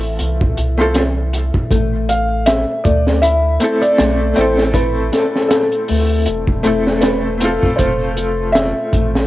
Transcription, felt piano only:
0.00 0.54 A4 medium
2.09 2.45 F5 loud
2.46 2.82 E5 loud
2.84 3.24 D5 medium
3.22 3.78 E5 loud
3.82 4.38 D5 loud
4.37 4.76 C5 medium
4.74 5.53 B4 loud
5.48 7.06 A4 medium
7.01 7.80 B4 medium
7.76 8.56 C5 medium
8.52 9.26 E5 loud

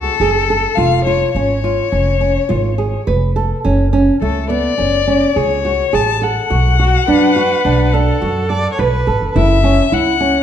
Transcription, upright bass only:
0.20 0.64 F#1 medium
0.77 1.22 F1 medium
1.35 1.79 G#1 medium
1.93 2.37 F1 medium
2.50 2.94 G#1 medium
3.08 3.51 F1 medium
3.65 4.09 F#1 medium
4.21 4.65 C#2 medium
4.80 5.23 F#1 medium
5.36 5.80 C#2 medium
5.94 6.37 A1 medium
6.51 6.94 B1 medium
7.08 7.52 F#2 medium
7.65 8.08 B1 medium
8.22 8.66 F#2 medium
8.79 9.01 B1 medium
9.08 9.20 G#1 medium
9.22 9.34 F#1 medium
9.35 9.79 F#1 medium
9.92 10.36 C#2 medium

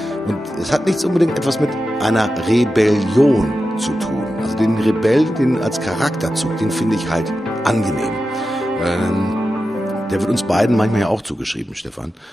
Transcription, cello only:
0.00 0.39 G3 medium
0.47 0.91 A3 medium
0.89 1.28 G3 medium
1.29 2.80 C4 loud
2.85 4.02 A3 loud
4.00 4.40 G3 medium
4.39 5.17 A3 loud
5.16 5.92 E3 medium
5.93 7.29 E3 loud
7.28 7.45 A3 medium
7.46 8.99 C4 loud
8.98 9.78 A3 loud
9.76 10.53 G3 medium
10.54 11.08 G3 medium

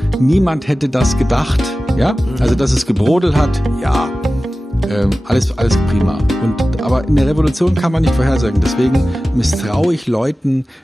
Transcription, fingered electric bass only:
0.02 0.09 G#1 medium
0.33 0.40 C2 medium
1.01 1.36 G1 loud
1.50 1.57 A#1 loud
1.79 muted fingered electric bass stroke soft
1.89 2.03 C2 medium
2.38 2.45 A#1 medium
2.67 2.74 C2 loud
2.97 3.04 G2 loud
3.26 3.33 F1 medium
3.36 3.71 G1 loud
3.85 3.92 A#1 medium
4.14 muted fingered electric bass stroke soft
4.24 4.38 C2 loud
4.73 4.80 A#1 medium
5.02 5.10 C2 medium
5.32 5.39 G2 loud
5.61 5.68 G1 medium
5.71 6.07 F1 loud
6.20 6.27 G#1 medium
6.50 muted fingered electric bass stroke medium
6.59 6.74 A#1 loud
7.09 7.16 G#1 medium
7.38 7.45 C2 loud
7.67 7.74 F2 medium
7.96 8.04 A#1 medium
8.06 8.42 C2 loud
8.56 8.63 D#2 medium
8.86 muted fingered electric bass stroke medium
8.95 9.09 F2 loud
9.44 9.51 D#2 medium
9.73 9.81 G2 medium

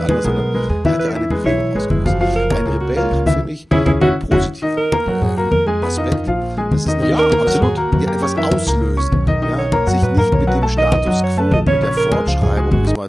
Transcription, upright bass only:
0.00 0.19 E2 medium
0.24 0.66 B1 medium
0.69 1.39 E2 medium
1.44 1.73 B1 medium
1.74 1.89 G#1 medium
1.90 2.60 F#1 medium
2.66 3.08 C#2 medium
3.11 3.39 C#2 medium
3.71 3.82 C#2 loud
3.86 3.97 C#2 loud
4.00 4.12 F#1 medium
4.31 4.42 F#1 medium
5.06 5.48 F#2 medium
5.51 6.21 F2 medium
6.26 6.69 A#1 medium
6.72 7.42 D#2 medium
7.47 7.89 D#2 medium
7.92 8.62 F#2 medium
8.67 9.09 C#2 loud
9.12 9.81 B1 medium
9.87 10.29 F#2 medium
10.32 11.01 B1 medium
11.06 11.48 F#2 loud
11.52 12.21 A#1 loud
12.26 12.68 C#2 medium
12.71 12.96 G#1 medium

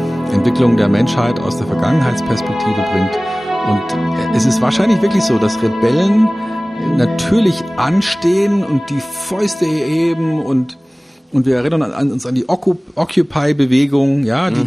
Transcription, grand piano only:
0.00 1.64 E1 soft
0.00 1.64 E2 soft
0.00 0.93 G#4 soft
0.00 0.26 B4 soft
0.00 0.93 E5 soft
0.27 0.93 G#3 soft
0.27 0.93 E4 soft
0.27 0.94 B4 soft
0.97 1.64 G#3 soft
0.97 1.65 E4 soft
0.97 1.65 B4 soft
1.67 3.85 E2 soft
2.04 2.63 G#3 soft
2.42 3.00 B4 soft
2.77 3.36 E5 soft
3.13 3.73 G#4 soft
3.50 3.89 E4 soft
3.89 6.71 E2 soft
4.29 4.99 A3 soft
4.73 5.48 C#5 soft
5.19 5.99 E5 soft
5.68 6.55 A4 soft
6.22 6.75 E4 soft
6.76 10.32 E2 soft
6.83 10.39 E3 soft
6.90 10.46 G#3 soft
6.97 10.53 E4 soft
7.04 10.60 B4 soft
7.11 10.67 E5 soft

